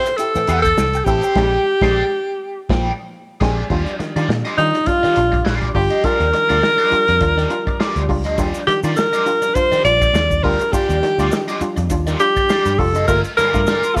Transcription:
Already playing: C5
0.06 E4 G4, muted overdriven electric guitar stroke, closed hi-hat, shaker
0.17 E4 G4 A4, closed hi-hat, shaker
0.35 A2 E3, muted picked electric bass stroke, muted overdriven electric guitar stroke, closed hi-hat, shaker
0.47 E2 E4 G4 A4 C5 G5, closed hi-hat, shaker
0.62 A4, muted overdriven electric guitar stroke, kick, closed hi-hat, shaker
0.77 C2, muted overdriven electric guitar stroke, snare, shaker
0.93 muted overdriven electric guitar stroke, closed hi-hat, shaker
1.05 A1 C4 E4 G4 A4, kick, closed hi-hat, shaker
1.09 C5 A5
1.21 G5, closed hi-hat, shaker
1.26 A4 C5
1.35 A#1 G#3 C4 D4 G4 G#4 D5 G5, kick, snare, crash
1.81 A#1 G#3 C4 D4 G4 G#4 D5 G5, kick, snare
2.69 A#1 A#2 F3 G#4 D5 G5, kick, snare
3.40 A#1 G#3 C4 D4 G4 G#4 D5 G#5, kick, snare, crash
3.70 D#2 F3 G3 D4 F4 G4 D5, kick, crash
3.86 closed hi-hat
3.99 D#3, muted overdriven electric guitar stroke, muted picked electric bass stroke, snare, closed hi-hat
4.16 D#3 G3 D4 F4 G4 D5, closed hi-hat
4.29 A#2 D#3, muted overdriven electric guitar stroke, snare
4.45 F4 G4 D#5, closed hi-hat
4.58 D#3 G3 D4 D#4 F4, muted overdriven electric guitar stroke, closed hi-hat
4.75 D4 F4, muted overdriven electric guitar stroke, closed hi-hat
4.86 D4 F4, muted overdriven electric guitar stroke, kick, closed hi-hat
5.03 D#3 F4 G4 D5, muted picked electric bass stroke, closed hi-hat
5.16 A#1 D4 F4, muted overdriven electric guitar stroke, closed hi-hat
5.32 muted overdriven electric guitar stroke, kick, closed hi-hat
5.45 A#1 F4 G4 D5, snare
5.62 kick, closed hi-hat
5.75 G1 G3 D4 F4 G4, muted overdriven electric guitar stroke, kick, open hi-hat
5.90 F4 G4 D#5, closed hi-hat
6.04 G3 D4 F4 G4 A#4 D5, kick, closed hi-hat
6.20 D#2, closed hi-hat
6.33 D#3, muted overdriven electric guitar stroke, snare, closed hi-hat
6.49 D2 G3 D4 F4 G4 D5, closed hi-hat
6.62 D#3, muted overdriven electric guitar stroke, snare
6.78 F4 G4 D#5, closed hi-hat
6.91 G3 D4 F4, muted overdriven electric guitar stroke, muted picked electric bass stroke, closed hi-hat
7.08 F2 D4 F4, muted overdriven electric guitar stroke, closed hi-hat
7.21 D#2 D4 F4, muted overdriven electric guitar stroke, kick, closed hi-hat
7.38 D#3 F4 G4 D5, closed hi-hat
7.50 D4 F4, muted overdriven electric guitar stroke, closed hi-hat
7.67 muted overdriven electric guitar stroke, kick, closed hi-hat
7.80 F4 G4 D5, snare
7.96 D2, closed hi-hat
8.08 C#2 G3 D4 F4, muted overdriven electric guitar stroke, kick, open hi-hat
8.24 D2 F4 G4 D#5, closed hi-hat
8.38 D#2 G3 D4 F4 G4 D5, kick, closed hi-hat, shaker
8.54 closed hi-hat, shaker
8.67 D#3 G4, muted picked electric bass stroke, muted overdriven electric guitar stroke, snare, closed hi-hat
8.83 D#3 G3 D4 F4 G4 D5, closed hi-hat, shaker
8.96 D#3 A#4, muted overdriven electric guitar stroke, snare, shaker
9.13 F4 G4 D#5, closed hi-hat, shaker
9.26 G3 D4 F4, muted overdriven electric guitar stroke, closed hi-hat, shaker
9.42 D4 F4, muted overdriven electric guitar stroke, closed hi-hat, shaker
9.54 D4 F4 C5, muted overdriven electric guitar stroke, kick, closed hi-hat, shaker
9.72 D#3 F4 G4 D5, muted picked electric bass stroke, closed hi-hat, shaker
9.85 A#1 D4 F4 D5, muted overdriven electric guitar stroke, closed hi-hat, shaker
10.02 muted overdriven electric guitar stroke, kick, closed hi-hat, shaker
10.14 D#2, muted overdriven electric guitar stroke, snare, shaker
10.31 kick, closed hi-hat, shaker
10.43 D2 G3 D4 F4 G4 A#4 D5, kick, open hi-hat
10.59 muted overdriven electric guitar stroke, closed hi-hat, shaker
10.72 G3 D4 F4 G4 D5, kick, closed hi-hat, shaker
10.89 D#2, closed hi-hat, shaker
11.02 D#3, muted overdriven electric guitar stroke, snare, closed hi-hat
11.18 D2 G3 D4 F4 G4 D5, closed hi-hat, shaker
11.32 D#3, muted overdriven electric guitar stroke, snare, shaker
11.48 F4 G4 D#5, closed hi-hat, shaker
11.61 G3 D4 F4, muted overdriven electric guitar stroke, muted picked electric bass stroke, closed hi-hat, shaker
11.76 F2 D4 F4, muted overdriven electric guitar stroke, closed hi-hat, shaker
11.90 D#2 D4 F4, muted overdriven electric guitar stroke, kick, closed hi-hat, shaker
12.07 D#3 F4 G4 D5, closed hi-hat, shaker
12.20 D4 F4 G4, muted overdriven electric guitar stroke, closed hi-hat, shaker
12.36 muted overdriven electric guitar stroke, kick, closed hi-hat, shaker
12.49 F4 G4 D5, snare, shaker
12.65 G2, closed hi-hat, shaker
12.79 F1 G3 D4 F4 A4, muted overdriven electric guitar stroke, kick, open hi-hat
12.95 F#1 F4 G4 D#5, closed hi-hat, shaker
13.08 G1 A3 A#3 F4 A#4, kick, crash, shaker
13.24 closed hi-hat, shaker
13.37 G2 D3 F4 A#4 D5, muted picked electric bass stroke, snare, closed hi-hat, shaker
13.54 G2 A3 A#3 F4, kick, closed hi-hat, shaker
13.67 G2 D3 F4 A#4 D5, snare, shaker
13.83 muted overdriven electric guitar stroke, closed hi-hat, shaker
13.96 A3 A#3 F4, kick, open hi-hat

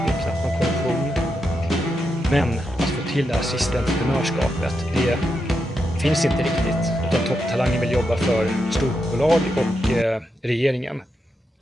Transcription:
0.07 E2 B2 E5, kick, open hi-hat
0.22 E2
0.35 open hi-hat
0.61 E2 C#3, snare, open hi-hat
0.89 E2 C#3 E3, open hi-hat
1.16 E2 B2 E3, kick, open hi-hat
1.43 E2, kick, open hi-hat
1.70 E2 C#3, snare, open hi-hat
1.85 E3
1.97 E2 C#3, open hi-hat
2.24 E2 B2, kick, open hi-hat
2.52 open hi-hat
2.66 B1
2.79 E2 C#3, snare, open hi-hat
3.06 E2 C#3, open hi-hat
3.33 E2 B2 F#4 B4, kick, open hi-hat
3.61 B1 F#4 B4, kick, open hi-hat
3.87 E2 C#3 E4 A4, snare, open hi-hat
4.02 D2
4.14 E2 C#3 E3 E4 A4, open hi-hat
4.41 E2 B2 G4, kick, open hi-hat
4.56 E2
4.69 open hi-hat
4.95 E2 C#3, snare, open hi-hat
5.22 E2 C#3 E3, kick, open hi-hat
5.49 E2 B2 E3, kick, open hi-hat
5.77 E2, kick, open hi-hat
6.03 E2 C#3 E5, snare
6.17 E3
6.31 E2 C#3, kick
6.45 snare
6.57 A1 A2 E3, kick, open hi-hat
6.85 open hi-hat
6.98 E2
7.11 A2 F#3 D5, snare, open hi-hat
7.39 A2 F#3 E5, open hi-hat
7.54 D5
7.65 A2 E3, kick, open hi-hat
7.93 E2 A4, kick, open hi-hat
8.20 A2 F#3, snare, open hi-hat
8.35 G1
8.47 A2 F#3, open hi-hat
8.75 A2 E3, kick, open hi-hat
8.90 A1
9.03 open hi-hat
9.29 A2 F#3, snare, open hi-hat
9.57 A2 F#3, open hi-hat
9.83 A2 E3, kick, open hi-hat

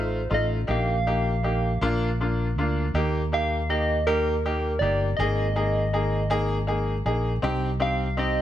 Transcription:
Already playing: A1 A3 D#4 F4 C5
0.30 A1 A3 D#4 F4
0.34 D#5
0.67 A#1 A#3 D#4 G4 F5
1.07 A#3 D#4 G4
1.43 A#3 D#4 G4
1.81 A#1 A#3 D4 F4
2.21 A#3 D4 F4
2.56 D2 A#3 D4 F4
2.94 D#2 A#3 D#4 G4
3.32 A#3 D#4 G4 F5
3.69 A#3 D#4 G4 D#5
4.07 A#3 D#4 G4 A#4
4.46 A#3 D#4 G4
4.79 G1 A#3 D#4 G4 D5
5.17 G#1 A#3 D#4 G#4 D#5
5.56 A#3 D#4 G#4
5.93 A#3 D#4 G#4
6.30 A#3 D#4 G#4
6.67 A#3 D#4 G#4
7.05 A#1 A#3 D#4 G#4
7.42 C2 C4 D#4 G4
7.80 C4 D#4 G4 F5
8.17 C4 D#4 G4 D#5

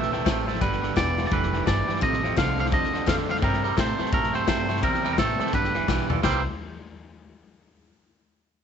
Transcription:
Already playing: A#1 E3 A3 E5
0.02 snare
0.11 C3 A3 C5 E5 G5, snare
0.25 A1 C3 F3 A3 C5 E5 G5, kick, snare, hi-hat pedal
0.46 C3 A3 C5 E5 A5, snare
0.55 snare
0.60 G1 G2 D3 G3 B4 D5 G5, kick, snare
0.72 snare
0.81 G2 D3 B4 D5 G5, snare
0.95 E1 G2 E3 G3 B3 F4 B4 D5 G5, kick, snare, hi-hat pedal
1.18 G2 E3 B3 F4 B4 D5 G5, snare
1.25 D5, snare
1.31 F1 G2 A2 E3 B4 D5 G5, kick, snare
1.43 snare
1.53 G2 E3 B4 D5 G5, snare
1.66 G1 G2 E3 B4 D5 A5, kick, snare, hi-hat pedal
1.87 G2 E3 B4 D5 G5, snare
1.96 snare
2.01 A1 F2 C3 C5 D#5 F5 A5, kick, snare
2.13 snare
2.23 F2 C3 C5 F5 C6, snare
2.36 C2 F2 D3 D#3 A3 C4 F4 C5 F5 A5, kick, snare, hi-hat pedal
2.58 F2 D3 C4 F4 C5 F5 G5, snare
2.66 snare
2.72 D#2 F2 C3 D3 C5 D#5 F5 A5, kick, snare
2.83 snare
2.93 F2 D3 C5 F5 A5, muted upright bass stroke, snare
3.06 F2 D3 D#3 A3 C4 F4 C5 F5 A5, kick, snare, hi-hat pedal
3.28 F2 D3 C5 F5 G5, snare
3.36 snare
3.41 G2 C3 G3 A#4 C5 E5 G5, kick, snare
3.53 snare
3.62 C3 G3 C5 E5 A#5, snare
3.77 A2 C3 E3 A3 A#3 C4 E4 C5 E5 A5, kick, snare, hi-hat pedal
3.98 C3 A3 C4 E4 C5 E5 A5, muted upright bass stroke, snare
4.06 snare
4.12 G2 A#2 C3 A3 A#4 C5 E5 A#5, kick, snare
4.23 snare
4.33 C3 A3 C5 E5 G5, snare
4.46 G2 C3 E3 A3 A#3 C4 E4 C5 E5 G5, kick, snare, hi-hat pedal
4.68 C3 A3 C4 E4 C5 E5 G5, snare
4.76 snare
4.81 E2 C3 G3 A#4 C5 E5 G5, kick, snare
4.94 snare
5.02 C3 G3 C5 E5 G5, snare
5.13 A#4 C5 E5
5.18 A1 C3 E3 A3 A#3 C4 E4 A4 G5, kick, snare, hi-hat pedal
5.38 C3 A3 C4 E4 C5 E5 G5, muted upright bass stroke, snare
5.46 snare
5.53 G1 G2 D3 G3 B4 D5 G5, kick, snare
5.64 snare
5.74 G2 E3 B4 D5 F5, snare
5.87 B1 G2 E3 G3 B3 F4 B4 D5 G5, kick, snare, hi-hat pedal
6.09 G2 E3 B3 F4 B4 D5 A5, floor tom
6.23 C2 C3 E3 G3 A#3 C4 E4 C5 E5 G5, kick, snare, crash

